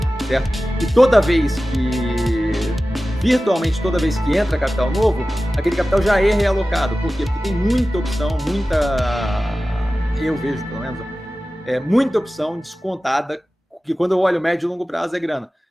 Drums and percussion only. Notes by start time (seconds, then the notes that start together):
0.02 kick
0.20 snare, closed hi-hat
0.45 kick
0.54 closed hi-hat
0.80 closed hi-hat
0.88 kick, closed hi-hat
1.23 closed hi-hat
1.57 snare, closed hi-hat
1.75 kick
1.92 closed hi-hat
2.18 closed hi-hat
2.26 kick, closed hi-hat
2.52 snare
2.61 closed hi-hat
2.78 kick
2.95 snare, closed hi-hat
3.21 kick
3.31 closed hi-hat
3.56 closed hi-hat
3.64 kick, closed hi-hat
3.99 closed hi-hat
4.33 snare, closed hi-hat
4.51 kick
4.67 closed hi-hat
4.95 closed hi-hat
5.02 kick, closed hi-hat
5.28 snare
5.37 closed hi-hat
5.54 kick
5.72 snare, closed hi-hat
5.97 kick
6.06 closed hi-hat
6.32 closed hi-hat
6.40 kick, closed hi-hat
6.75 closed hi-hat
7.09 snare, closed hi-hat
7.26 kick
7.45 closed hi-hat
7.70 closed hi-hat
7.78 kick, closed hi-hat
8.04 snare
8.12 closed hi-hat
8.30 kick
8.39 closed hi-hat
8.47 snare, closed hi-hat
8.73 kick, closed hi-hat
8.81 closed hi-hat
8.98 kick, crash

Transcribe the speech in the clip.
certo? E toda vez que, virtualmente toda vez que entra capital novo, aquele capital já é realocado. Por quê? Porque tem muita opção, muita, eu vejo pelo menos, é, muita opção descontada, que quando eu olho médio e longo prazo é grana.